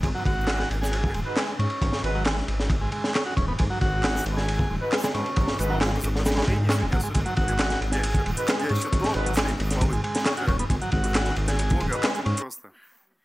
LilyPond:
<<
  \new Staff \with { instrumentName = "Brass ensemble" } { \time 4/4 \key gis \minor \tempo 4 = 135 r2 r8. <gis dis' fis' b'>16 r4 | r8 <gis dis' fis' b'>16 r2. r16 | r2 r8. <gis dis' fis' b'>16 r4 | r8 <gis dis' fis' b'>16 r2. r16 |
r2 r8. <gis dis' fis' b'>16 r4 | r8 <gis dis' fis' b'>16 r2. r16 | r2 r8. <gis dis' fis' b'>16 r4 | }
  \new Staff \with { instrumentName = "Transistor combo organ" } { \clef bass \time 4/4 \key gis \minor gis16 fis16 fis'4 r16 gis'8. gis16 r16 gis16 gis16 cis'8~ | cis'8 r16 fis16 gis16 r4 gis16 gis8 cis'16 fis'16 cis'16 b16 | gis16 fis16 fis'4 r16 gis'8. gis16 r16 gis16 gis16 cis'8~ | cis'8 r16 fis16 gis16 r4 gis16 gis16 r16 cis'16 gis16 fis16 gis16 |
gis16 fis16 fis'4 r16 gis'8. gis16 r16 gis16 gis16 cis'8~ | cis'8 r16 fis16 gis16 r4 gis16 gis8 cis'16 fis'16 cis'16 b16 | gis16 fis16 fis'4 r16 gis'8. gis16 r16 gis16 gis16 cis'8 | }
  \new Staff \with { instrumentName = "Detuned saw bass" } { \clef bass \time 4/4 \key gis \minor gis,,16 r16 gis,,8. r16 gis,,8. r16 dis,,16 r8. gis,16 r16 | gis,,16 r16 gis,,8. r16 gis,,8. r4 r16 dis,,16 r16 | gis,,16 r16 gis,,8. r16 gis,,8. r16 dis,,16 r8. gis,16 r16 | gis,,16 r16 gis,,8. r16 gis,,8. r16 gis,8. dis,,16 gis,,16 r16 |
gis,,16 r16 gis,,8. r16 gis,,8. r16 dis,,16 r8. gis,16 r16 | gis,,16 r16 gis,,8. r16 gis,,8. r4 r16 dis,,16 r16 | gis,,16 r16 gis,,8. r16 gis,,8. r16 dis,,16 r8. gis,16 r16 | }
  \new DrumStaff \with { instrumentName = "Drums" } \drummode { \time 4/4 <bd cymr>8 <bd cymr>8 <hc cymr sn>16 sn16 cymr16 sn16 cymr16 bd16 cymr8 <hc cymr sn>8 cymr16 cymr16 | <bd cymr>16 sn16 cymr8 <hc cymr sn>16 sn16 cymr16 sn16 <bd cymr>8 cymr16 sn16 <hc cymr sn>8 <bd cymr>8 | <bd cymr>8 <bd cymr>8 <hc cymr sn>16 sn16 cymr16 sn16 cymr16 bd8. <hc cymr sn>16 <cymr sn>16 cymr16 cymr16 | <bd cymr>16 sn16 cymr8 <hc cymr sn>16 sn16 cymr16 sn16 <cymr sn>32 <cymr sn>32 <cymr sn>32 <cymr sn>32 <bd cymr>8 <hc cymr sn>8 <bd cymr>8 |
<hh bd cymr>16 hh16 <bd cymr>16 hh16 <hc hh cymr sn>16 <hh sn>16 cymr16 <hh sn>16 <hh cymr>16 <hh bd>16 cymr16 hh16 <hc hh cymr sn>16 hh16 cymr16 <hh cymr>16 | <hh bd cymr>16 <hh sn>16 cymr16 hh16 <hc hh cymr sn>16 <hh sn>16 cymr16 <hh sn>16 <hh bd cymr>16 hh16 cymr16 <hh sn>16 <hc hh cymr sn>16 hh16 <bd cymr>16 hh16 | <hh bd cymr>16 hh16 <bd cymr>16 hh16 <hc hh cymr sn>16 <hh sn>16 cymr16 <hh sn>16 <hh cymr>16 <hh bd>16 cymr16 hh16 <hc hh cymr sn>16 hh16 cymr16 <hh cymr>16 | }
>>